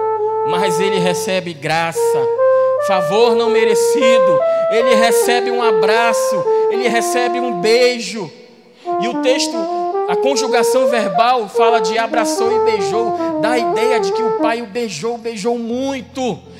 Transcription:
Already playing: A4
0.18 A4
1.95 A#4
2.37 C5
2.77 D5
3.18 A#4
3.45 A4
3.58 A#4
4.00 C5
4.40 E5
4.80 C5
5.08 A#4
5.23 G4
5.62 A4
5.96 B4
6.03 C5
6.45 A4
6.73 G4
6.84 F4
8.86 F4
9.13 D4
9.27 D#4
9.53 E4
9.66 F4
9.93 G4
10.07 G#4
10.34 A4
10.48 A#4
10.75 C5
10.89 D5
11.14 F5
11.55 A#4
11.69 A4
11.97 C4
12.10 D#4
12.36 G4
12.51 A4
12.78 G4
12.93 F4
13.18 E4
13.32 D#4
13.58 F4
13.73 A4
13.99 G4
14.12 A4
14.39 D#4

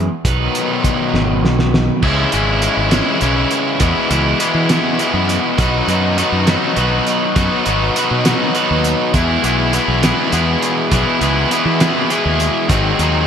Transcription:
Already playing: E2 E3 G#3 B3 E4 G#4
0.25 B1 B2 D#3 F#3 B3 D#4 B4, kick, closed hi-hat
0.55 closed hi-hat
0.84 kick, closed hi-hat
1.14 G#1, snare
1.44 B1, snare
1.59 snare
1.74 snare
2.02 C#2 C#3 E3 G#3 C#4 E4 G#4, kick, crash
2.32 G#1 C#3 E3 G#3 C#4 E4 G#4, closed hi-hat
2.62 C#3 E3 G#3 C#4 E4 G#4, closed hi-hat
2.77 G#1
2.91 C#3 E3 G#3 C#4 E4 G#4, snare, closed hi-hat
3.21 B1 C#3 E3 G#3 C#4 E4 G#4, closed hi-hat
3.51 closed hi-hat
3.80 E2 B2 E3 G#3 B3 E4 G#4, kick, closed hi-hat
4.09 C#2 E2 B2 E3 G#3 B3 E4 G#4, closed hi-hat
4.39 E2 B2 E3 G#3 B3 E4 G#4, closed hi-hat
4.55 E3
4.69 E2 B2 E3 G#3 B3 E4 G#4, snare, closed hi-hat
4.99 E2 B2 E3 G#3 B3 E4 G#4, closed hi-hat
5.14 F#2
5.29 closed hi-hat
5.57 B1 B2 D#3 F#3 B3 D#4 F#4 B4, kick, closed hi-hat
5.87 F#2 B2 D#3 F#3 B3 D#4 F#4 B4, closed hi-hat
6.16 B2 D#3 F#3 B3 D#4 F#4 B4, closed hi-hat
6.32 F#2
6.47 B2 D#3 F#3 B3 D#4 F#4 B4, snare, closed hi-hat
6.76 B1 B2 D#3 F#3 B3 D#4 F#4 B4, closed hi-hat
7.07 closed hi-hat
7.35 F#2 B2 D#3 F#3 B3 D#4 F#4 B4, kick, closed hi-hat
7.65 G#1 B2 D#3 F#3 B3 D#4 F#4 B4, closed hi-hat
7.95 B2 D#3 F#3 B3 D#4 F#4 B4, closed hi-hat
8.11 B2
8.24 B2 D#3 F#3 B3 D#4 F#4 B4, snare, closed hi-hat
8.54 B2 D#3 F#3 B3 D#4 F#4 B4, closed hi-hat
8.71 D#2
8.84 closed hi-hat
9.13 E2 B2 E3 G#3 B3 E4 G#4, kick, closed hi-hat
9.43 B1 E2 B2 E3 G#3 B3 E4 G#4, closed hi-hat
9.72 E2 B2 E3 G#3 B3 E4 G#4, closed hi-hat
9.88 B1
10.01 E2 B2 E3 G#3 B3 E4 G#4, snare, closed hi-hat
10.32 E2 B2 E3 G#3 B3 E4 G#4, closed hi-hat
10.62 closed hi-hat
10.91 B1 E2 B2 E3 G#3 B3 E4 G#4, kick, closed hi-hat
11.21 C#2 E2 B2 E3 G#3 B3 E4 G#4, closed hi-hat
11.50 E2 B2 E3 G#3 B3 E4 G#4, closed hi-hat
11.65 E3
11.80 E2 B2 E3 G#3 B3 E4 G#4, snare, closed hi-hat
12.10 E2 B2 E3 G#3 B3 E4 G#4, closed hi-hat
12.26 D#2
12.40 closed hi-hat
12.69 G#1 G#2 D#3 F#3 C4 D#4 F#4 G#4, kick, closed hi-hat
12.99 D#2 G#2 D#3 F#3 C4 D#4 F#4 G#4, closed hi-hat

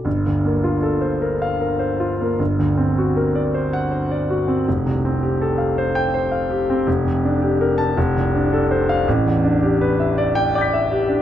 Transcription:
0.05 G1
0.26 D2
0.45 A#3
0.64 F4
0.83 A4
1.01 C5
1.22 A#4
1.42 F5
1.61 A#4
1.79 C5
2.00 F4
2.21 A#3
2.39 G1
2.59 D2
2.78 C4
2.98 F#4
3.17 A#4
3.35 D5
3.54 C5
3.73 F#5
3.91 C5
4.11 D5
4.30 F#4
4.48 C4
4.68 F1
4.86 C2
5.05 C4
5.23 G4
5.42 A4
5.58 F5
5.78 C5
5.95 G5
6.14 C5
6.32 F5
6.50 G4
6.70 C4
6.87 F1
7.05 F2
7.25 D4
7.42 G4
7.61 A#4
7.78 A5
7.97 F1
8.16 C2
8.35 D4
8.53 A4
8.71 C5
8.89 F5
9.08 A1
9.26 E2
9.44 D4
9.63 G4
9.81 B4
10.00 E5
10.18 D5
10.35 G5
10.55 D5 D6 G6
10.61 B6
10.73 E5
10.91 G4
11.09 D4

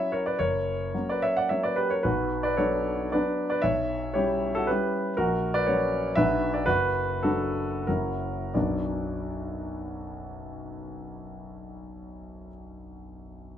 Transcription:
Already playing: F#3 C#4 E4 C#5 E5
0.12 A#4 C#5
0.26 B4 D5
0.39 F#1 A#4 C#5
0.94 F#3 A#3 C#4
1.09 B4 D5
1.22 C#5 E5
1.37 D5 F#5
1.49 F#3 A#3 C#4 C#5 E5
1.63 B4 D5
1.76 G4 B4
1.90 A#4 C#5
2.03 B1 F#4 B4
2.43 B4 D5
2.57 F#3 B3 D4 A4 C#5
3.12 F#3 B3 D4 B4 D5
3.50 B4 D5
3.62 B1 C#5 E5
4.14 G3 C#4 E4 G4 C#5
4.55 F#4 A4
4.67 G3 C#4 E4 G4 B4
5.17 A#1 F#4 A#4
5.54 B4 D5
5.66 F#3 C#4 F#4 A#4 C#5
6.15 B1 F#3 D4 F#4 B4 E5
6.54 B4 D5
6.66 F#1 F#4 B4
7.23 F#3 D4 F#4 A4
7.87 F#1 F#3 C#4 E4 F#4 A#4
8.54 B1 F#2 F#3 B3 D4 F#4 D5

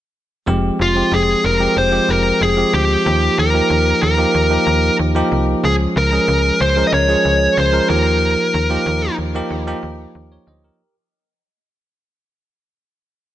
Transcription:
0.46 F1 F3 G#3 C4 G4
0.79 F1 F4
0.95 F3 G#3 C4 G4
1.12 F1 G#4
1.44 F1 A#4
1.59 F3 G#3 C4 G4
1.76 F1 C5
1.92 F3 G#3 C4 G4
2.09 F1 A#4
2.41 F1 G#4
2.57 F3 G#3 C4 G4
2.73 D2 G4
3.05 D#2 F3 A#3 D#4 G4
3.38 D#2 A#4
3.54 F3 A#3 D#4 G4
3.70 D#2
4.02 D#2 A#4
4.17 F3 A#3 D#4 G4
4.34 D#2
4.50 F3 A#3 D#4 G4
4.67 D#2
4.99 D#2
5.15 F3 A#3 D#4 G4
5.32 C2
5.63 C#2 F3 G#3 C#4 G#4
5.96 C#2 A#4
6.11 F3 G#3 C#4 G#4
6.28 C#2
6.60 C#2 C5
6.76 F3 G#3 C#4 A#4
6.87 D#5
6.92 C#2 C#5
7.08 F3 G#3 C#4 G#4
7.25 C#2
7.57 C#2 C5
7.73 F3 G#3 C#4 A#4
7.88 D#2 F3 A#3 D#4 G4 A#4
8.54 D#2
8.70 F3 A#3 D#4 G4
8.86 D#2
9.18 D#2
9.34 F3 A#3 D#4 G4
9.50 D#2
9.67 F3 A#3 D#4 G4
9.83 D#2
10.15 D#2
10.32 A#4 C#5
10.47 D2 C5 D#5
10.64 G4 A#4

